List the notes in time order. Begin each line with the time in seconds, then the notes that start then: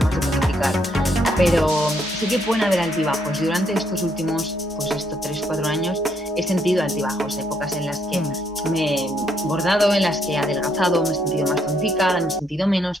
Already playing: G#3 D#4
0.01 F3, kick, closed hi-hat, shaker
0.11 C#2 F#3, closed hi-hat, shaker
0.22 C#2 F#3, open hi-hat, shaker
0.32 C#2 C#4, closed hi-hat, shaker
0.42 F#3, kick, clap, closed hi-hat, high bongo, shaker
0.53 F#2 A#3, closed hi-hat, shaker
0.63 F#2 F3, open hi-hat, shaker
0.74 F#2 F#3, closed hi-hat, shaker
0.84 F#3, closed hi-hat, shaker
0.95 F#1 C#4, clap, closed hi-hat, high bongo, shaker
1.05 F#1 F3, open hi-hat, shaker
1.16 F#1 A#3, closed hi-hat, shaker
1.26 F#4, clap, closed hi-hat, shaker
1.37 F#1 G#3, closed hi-hat, shaker
1.46 F#1 C#4, open hi-hat, shaker
1.57 F#1 F#3, closed hi-hat, high bongo, shaker
1.68 G#3 D#4 G#4, downlifter, shaker
1.78 shaker
1.89 shaker
1.99 high bongo, shaker
2.09 shaker
2.19 shaker
2.30 shaker
2.35 G#5
2.40 shaker
2.46 D#5
2.51 shaker
2.61 high bongo, shaker
2.72 shaker
2.82 shaker
2.92 shaker
3.03 shaker
3.14 high bongo, shaker
3.25 shaker
3.34 shaker
3.44 shaker
3.55 shaker
3.66 shaker
3.76 high bongo, shaker
3.86 shaker
3.97 shaker
4.07 shaker
4.18 shaker
4.28 high bongo, shaker
4.38 shaker
4.49 shaker
4.59 shaker
4.70 shaker
4.81 shaker
4.91 high bongo, shaker
5.01 shaker
5.12 shaker
5.22 shaker
5.33 shaker
5.42 high bongo, shaker
5.53 shaker
5.64 shaker
5.74 shaker
5.84 shaker
5.95 shaker
6.05 high bongo, shaker
6.16 shaker
6.26 shaker
6.36 shaker
6.47 shaker
6.57 high bongo, shaker
6.67 shaker
6.77 shaker
6.89 shaker
6.99 shaker
7.10 shaker
7.20 high bongo, shaker
7.31 shaker
7.41 shaker
7.51 shaker
7.62 shaker
7.72 high bongo, shaker
7.81 shaker
7.93 shaker
8.03 shaker
8.13 shaker
8.24 shaker
8.34 F#4, shaker
8.45 shaker
8.56 shaker
8.65 C#5, high bongo, shaker
8.76 shaker
8.87 shaker
8.97 shaker
9.07 shaker
9.18 shaker
9.28 high bongo, shaker
9.38 shaker
9.46 F#5, shaker
9.59 shaker
9.70 shaker
9.80 high bongo, shaker
9.90 shaker
10.02 shaker
10.12 shaker
10.22 shaker
10.32 shaker
10.43 high bongo, shaker
10.53 shaker
10.63 shaker
10.74 shaker
10.84 shaker
10.94 high bongo, shaker
11.05 shaker
11.15 shaker
11.27 shaker
11.37 shaker
11.46 shaker
11.57 high bongo, shaker
11.68 shaker
11.78 shaker
11.88 shaker
11.99 shaker
12.09 high bongo, shaker
12.20 shaker
12.30 shaker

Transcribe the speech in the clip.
más de tonificar pero sí que pueden haber altibajos. Y durante estos últimos, pues estos tres, cuatro años, he sentido altibajos, épocas en las que mm. me he engordado, en las que he adelgazado, me he sentido más tonificada, me he sentido menos,